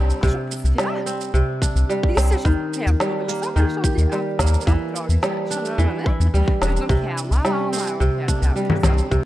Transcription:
Already playing: sub bass C2, kora C3 G3 C4 D4
0.10 shaker
0.23 sub bass C2, kora C3, kick, shaker
0.51 shaker
0.64 sub bass C2, shaker
0.78 kora G3, snare, shaker
1.06 kora C4, shaker
1.21 shaker
1.34 sub bass C2, kora C3, shaker
1.61 kora D4, kick, shaker
1.75 sub bass C2, shaker
1.89 kora G3, shaker
2.03 kick
2.17 sub bass C2, kora C4, snare, shaker
2.32 shaker
2.45 sub bass D#2, kora D#3, kick, shaker
2.73 shaker
2.87 sub bass D#2, shaker
3.00 kora G3, snare, shaker
3.28 kora A#3, shaker
3.43 shaker
3.56 sub bass D#2, kora D#3, shaker
3.84 kora G4, kick, shaker
3.98 sub bass D#2, shaker
4.12 kora G3, shaker
4.39 sub bass D#2, kora A#3, kick, snare, shaker
4.47 shaker
4.54 shaker
4.61 shaker
4.67 sub bass E2, kora E3, kick, shaker
4.96 shaker
5.09 sub bass E2, shaker
5.23 kora G3, snare, shaker
5.51 kora D4, shaker
5.65 shaker
5.78 sub bass E2, kora E3, shaker
6.06 kora E4, kick
6.20 sub bass E2, shaker
6.34 sub bass D2, kora G3, shaker
6.48 kick
6.62 sub bass E1, kora D4, snare, shaker
6.77 shaker
6.89 sub bass C2, kora C3, kick, shaker
7.18 shaker
7.31 sub bass C2, shaker
7.45 kora G3, snare, shaker
7.72 kora C4, shaker
7.76 shaker
7.78 shaker
7.81 shaker
7.83 shaker
7.85 shaker
7.87 shaker
8.00 sub bass C2, kora C3, shaker
8.28 kora D4, kick, shaker
8.42 sub bass C2, shaker
8.56 kora G3, shaker
8.70 low conga
8.83 sub bass C2, kora C4, kick, snare, low conga, shaker
8.98 shaker
9.11 sub bass C2, kora C3, kick, shaker

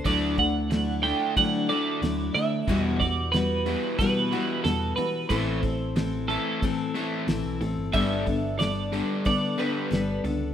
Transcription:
0.05 picked electric bass D2, steel-string acoustic guitar D3 F#3 A3 D4 E4, overdriven electric guitar D3 A3 D4, clean electric guitar D5, kick, open hi-hat
0.37 overdriven electric guitar D3 A3, steel-string acoustic guitar A3 D4 E4, clean electric guitar F#5, kick, open hi-hat
0.70 overdriven electric guitar D3 A3, steel-string acoustic guitar F#3 A3 D4 E4, snare, open hi-hat
1.03 overdriven electric guitar D3 A3 D4, steel-string acoustic guitar A3 D4 E4, clean electric guitar G5, open hi-hat
1.36 overdriven electric guitar D3 A3, steel-string acoustic guitar D3 F#3 A3 D4 E4, clean electric guitar F#5, kick, open hi-hat
1.69 overdriven electric guitar D3 A3 D4, steel-string acoustic guitar A3 D4 E4, clean electric guitar D5, open hi-hat
2.02 picked electric bass D2, overdriven electric guitar D3 A3, steel-string acoustic guitar F#3 A3 D4 E4, snare, open hi-hat
2.35 picked electric bass D3, overdriven electric guitar D3 A3, steel-string acoustic guitar A3 D4 E4, clean electric guitar E5, open hi-hat
2.68 picked electric bass E2, overdriven electric guitar E2 B2 E3, steel-string acoustic guitar E2 B2 G3 B3 E4 F#4, kick, open hi-hat
2.86 clean electric guitar D5
3.00 overdriven electric guitar E2 B2, steel-string acoustic guitar G3 B3 E4 F#4, clean electric guitar D5, kick, open hi-hat
3.32 overdriven electric guitar E2 B2, steel-string acoustic guitar G3 B3 E4 F#4, clean electric guitar B4, snare, open hi-hat
3.66 overdriven electric guitar E2 B2 E3, steel-string acoustic guitar G3 B3 E4 F#4, open hi-hat
3.99 overdriven electric guitar E2 B2, steel-string acoustic guitar E2 B2 G3 B3 E4 F#4, clean electric guitar B4, kick, open hi-hat
4.31 overdriven electric guitar E2 B2 E3, steel-string acoustic guitar G3 B3 E4 F#4, open hi-hat
4.64 overdriven electric guitar E2 B2, picked electric bass E2, steel-string acoustic guitar G3 B3 E4 F#4, clean electric guitar A4, snare, open hi-hat
4.96 overdriven electric guitar E2 B2, picked electric bass E3, steel-string acoustic guitar G3 B3 E4 F#4, clean electric guitar B4, open hi-hat
5.29 picked electric bass A1, overdriven electric guitar A2 E3 A3, steel-string acoustic guitar A2 E3 C4 E4 A4, clean electric guitar C5, kick, open hi-hat
5.63 overdriven electric guitar A2 E3, steel-string acoustic guitar C4 E4 A4, kick, open hi-hat
5.96 overdriven electric guitar A2 E3, steel-string acoustic guitar E3 C4 E4 A4, snare, open hi-hat
6.28 overdriven electric guitar A2 E3 A3, steel-string acoustic guitar C4 E4 A4, clean electric guitar A4, open hi-hat
6.62 overdriven electric guitar A2 E3, steel-string acoustic guitar A2 E3 C4 E4 A4, kick, open hi-hat
6.94 overdriven electric guitar A2 E3 A3, steel-string acoustic guitar C4 E4 A4, open hi-hat
7.27 picked electric bass A1, overdriven electric guitar A2 E3, steel-string acoustic guitar E3 C4 E4 A4, snare, open hi-hat
7.45 picked electric bass B1
7.61 picked electric bass A1, overdriven electric guitar A2 E3, steel-string acoustic guitar C4 E4 A4, open hi-hat
7.77 picked electric bass G1
7.93 picked electric bass G1, overdriven electric guitar G2 D3 G3, steel-string acoustic guitar G3 B3 D4 A4, clean electric guitar E5, kick, open hi-hat
8.26 overdriven electric guitar G2 D3, steel-string acoustic guitar B3 D4 A4, kick, open hi-hat
8.59 overdriven electric guitar G2 D3, steel-string acoustic guitar G3 B3 D4 A4, clean electric guitar D5, snare, open hi-hat
8.92 overdriven electric guitar G2 D3 G3, steel-string acoustic guitar B3 D4 A4, open hi-hat
9.25 overdriven electric guitar G2 D3, steel-string acoustic guitar G3 B3 D4 A4, clean electric guitar D5, kick, open hi-hat
9.58 overdriven electric guitar G2 D3 G3, steel-string acoustic guitar B3 D4 A4, clean electric guitar B4, open hi-hat
9.90 picked electric bass G1, overdriven electric guitar G2 D3, steel-string acoustic guitar G3 B3 D4 A4, snare, open hi-hat
10.24 picked electric bass C#2, overdriven electric guitar G2 D3, steel-string acoustic guitar B3 D4 A4, open hi-hat

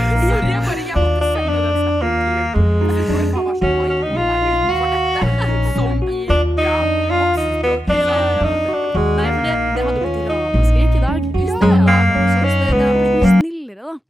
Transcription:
Already playing: upright bass A#1, tenor saxophone A#3
0.16 tine electric piano D#4
0.42 upright bass A#1, tine electric piano C#4
0.69 tine electric piano F#4
0.95 upright bass D#2, tenor saxophone D4, tine electric piano F4
1.21 tenor saxophone D4
1.35 tenor saxophone D#4
1.48 upright bass F2, tenor saxophone D4, tine electric piano D4
1.75 tine electric piano D4
2.02 upright bass D#2, tenor saxophone A#3, tine electric piano F4
2.54 upright bass F2, tenor saxophone G#3
2.81 tine electric piano D#4
3.08 upright bass F2, tine electric piano D4
3.36 tine electric piano F#4
3.62 upright bass D#2, tenor saxophone C#4, tine electric piano F#4
3.89 tenor saxophone C#4
4.02 tenor saxophone D#4
4.15 upright bass A#1, tine electric piano D#4, tenor saxophone F4
4.42 tine electric piano D#4
4.69 upright bass D#2, tenor saxophone F#4, tine electric piano F5
5.22 upright bass A#1, tenor saxophone C#4
5.48 tine electric piano D#4
5.76 upright bass A#1, tine electric piano C#4
6.02 tine electric piano F#4
6.28 upright bass D#2, tenor saxophone D4, tine electric piano F4
6.58 tenor saxophone D#4
6.82 upright bass F2, tine electric piano D4
7.09 tine electric piano D4, tenor saxophone F4
7.34 upright bass D#2, tenor saxophone D#4, tine electric piano F4
7.63 tenor saxophone B3
7.87 upright bass F2, tenor saxophone D4
8.16 tine electric piano D#4
8.40 upright bass F2, tine electric piano D4, tenor saxophone D#4
8.68 tine electric piano F#4
8.73 tenor saxophone D4
8.95 upright bass D#2, tenor saxophone G#3, tine electric piano F#4
9.24 tenor saxophone A#3
9.47 upright bass A#1, tine electric piano D#4
9.75 tenor saxophone B3, tine electric piano D#4
10.01 upright bass D#2, tenor saxophone C#4, tine electric piano F4
10.29 tenor saxophone D#4
10.54 upright bass A#1
10.81 tine electric piano D#4
11.08 upright bass D#2, tine electric piano C#4
11.34 upright bass F2, tine electric piano F#4
11.61 upright bass F#2, tenor saxophone G#3, tine electric piano C#4
11.88 tenor saxophone A#3
12.15 upright bass F#2, tine electric piano C#4
12.42 tenor saxophone C#4, tine electric piano D#4
12.68 upright bass C#2, tenor saxophone B3
12.95 tine electric piano D#4
13.22 upright bass F#3, tenor saxophone A#3, tine electric piano C#4

